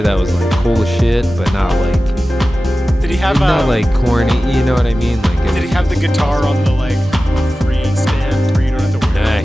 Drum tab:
HH |x-o-x-o-x-o-x-o-|x-o-x-o-x-o-x-o-|x-o-x-o-x-o-x-o-|x-o-x-o-x-o-x-o-|
SH |xxxxxxxxxxxxxxxx|xxxxxxxxxxxxxxxx|xxxxxxxxxxxxxxxx|xxxxxxxxxxxxxxxx|
CP |----x-------x-x-|----x-------x-x-|----x-------x-x-|----x-------x-x-|
SD |----o-------o---|----o-------o---|----o-------o---|----o-------o---|
BD |o---o---o---o---|o---o---o---o---|o---o---o---o---|o---o---o---o---|

HH |x-o-x-o-x-o-x-o-|
SH |xxxxxxxxxxxxxxxx|
CP |----x-------x-x-|
SD |----o-------o---|
BD |o---o---o---o---|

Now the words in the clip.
that was like cool as shit, but not like Did he have not um, like corny. You know what I mean? Like it Did he have the guitar awesome. on the like free stand where you don't have to wear Nah, it?